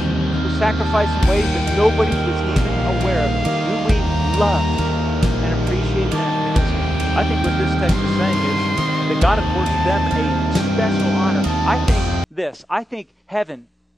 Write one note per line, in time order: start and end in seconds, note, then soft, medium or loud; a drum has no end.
0.00 1.20 D#2 medium
0.00 0.33 D#3 medium
0.00 0.34 D#3 medium
0.00 0.34 G3 loud
0.00 0.34 C4 medium
0.00 1.24 C4 medium
0.00 0.34 D#4 loud
0.00 1.24 D#4 medium
0.00 0.34 G6 medium
0.33 0.77 D#3 medium
0.33 0.78 G3 medium
0.33 0.77 C4 loud
0.33 0.78 D#4 loud
0.33 1.23 F6 medium
0.78 1.20 D#3 medium
0.78 1.21 G3 medium
0.78 1.21 C4 medium
0.78 1.21 D#4 loud
0.78 1.26 A5 medium
1.21 2.08 D#2 medium
1.21 2.57 D#3 medium
1.21 1.68 G3 medium
1.21 1.68 A#3 loud
1.21 1.67 D#4 medium
1.21 2.59 G5 loud
1.21 2.11 G6 loud
1.21 kick loud
1.21 crash loud
1.67 2.57 G3 medium
1.67 2.55 A#3 medium
1.67 2.55 D#4 medium
1.67 ride medium
2.11 2.55 D#2 loud
2.11 3.02 D#3 medium
2.11 3.01 F6 medium
2.11 ride medium
2.56 3.41 A#1 loud
2.56 2.99 D#3 medium
2.56 3.00 G3 medium
2.56 3.00 A#3 loud
2.56 3.01 D#4 loud
2.56 3.93 F5 loud
2.56 kick medium
2.56 snare loud
2.56 ride loud
3.00 3.88 D#3 medium
3.00 3.46 G3 medium
3.00 3.44 A#3 medium
3.00 3.44 D#4 medium
3.00 ride medium
3.45 3.88 D#3 loud
3.45 3.90 G3 medium
3.45 3.89 A#3 medium
3.45 3.91 D#4 medium
3.45 3.90 D6 medium
3.45 ride medium
3.89 4.75 D#2 loud
3.89 5.24 D#3 medium
3.89 4.35 G3 loud
3.89 4.33 A#3 medium
3.89 4.32 D#4 loud
3.89 5.68 A#5 loud
3.89 4.79 G6 loud
3.89 kick loud
3.89 ride loud
4.33 5.23 G3 medium
4.33 5.21 A#3 medium
4.33 5.22 D#4 medium
4.33 ride medium
4.78 5.21 D#2 loud
4.78 5.68 D#3 medium
4.78 5.67 F6 medium
4.78 ride medium
5.22 6.08 A#1 medium
5.22 5.67 D#3 medium
5.22 5.67 G3 medium
5.22 5.67 A#3 medium
5.22 5.68 D#4 medium
5.22 kick medium
5.22 snare loud
5.22 ride loud
5.67 6.55 D#3 medium
5.67 6.13 G3 medium
5.67 6.12 A#3 medium
5.67 6.11 D#4 loud
5.67 ride medium
6.12 6.54 D#3 loud
6.12 6.56 G3 medium
6.12 6.54 A#3 medium
6.12 6.57 D#4 medium
6.12 6.60 A5 loud
6.12 6.56 D6 medium
6.12 ride medium
6.55 7.41 D#2 loud
6.55 7.92 D#3 loud
6.55 7.02 G3 loud
6.55 7.00 C4 loud
6.55 7.00 D#4 loud
6.55 7.93 G5 loud
6.55 7.45 G6 medium
6.55 kick loud
6.55 ride loud
7.00 7.91 G3 medium
7.00 7.90 C4 medium
7.00 7.88 D#4 medium
7.00 ride medium
7.44 7.88 D#2 loud
7.44 8.34 D#3 medium
7.44 8.34 F6 medium
7.44 ride medium
7.89 8.74 G2 loud
7.89 8.33 D#3 medium
7.89 8.34 G3 medium
7.89 8.35 C4 medium
7.89 8.35 D#4 medium
7.89 9.23 C6 loud
7.89 kick medium
7.89 snare loud
7.89 ride loud
8.33 9.22 D#3 medium
8.33 8.81 G3 medium
8.33 8.79 C4 medium
8.33 8.77 D#4 medium
8.33 ride medium
8.77 9.20 D#3 loud
8.77 9.23 G3 medium
8.77 9.24 C4 medium
8.77 9.24 D#4 medium
8.77 9.22 D#6 medium
8.77 ride medium
9.21 10.07 D#2 loud
9.21 10.11 D#3 medium
9.21 9.68 G3 medium
9.21 9.67 C4 loud
9.21 9.66 D#4 loud
9.21 10.60 A5 loud
9.21 10.11 G6 loud
9.21 kick loud
9.21 ride loud
9.66 10.57 G3 medium
9.66 10.56 C4 medium
9.66 10.54 D#4 medium
9.66 ride medium
10.11 10.54 D#2 loud
10.11 10.99 D#3 medium
10.11 11.00 F6 medium
10.11 ride medium
10.55 11.41 G2 loud
10.55 10.98 D#3 medium
10.55 11.00 G3 medium
10.55 11.00 C4 medium
10.55 11.00 D#4 loud
10.55 11.46 G5 loud
10.55 snare loud
10.55 ride loud
10.99 11.85 D#3 medium
10.99 11.46 G3 medium
10.99 11.45 C4 medium
10.99 11.43 D#4 medium
10.99 ride medium
11.44 11.87 D#2 medium
11.44 11.88 G3 medium
11.44 11.88 C4 medium
11.44 11.86 D#4 medium
11.44 11.87 A5 loud
11.44 11.89 D#6 medium
11.44 ride medium
11.88 12.24 F2 loud
11.88 12.24 F3 medium
11.88 12.24 G3 medium
11.88 12.24 C4 loud
11.88 12.24 F4 loud
11.88 12.24 G5 loud
11.88 12.24 G6 loud
11.88 kick loud
11.88 crash loud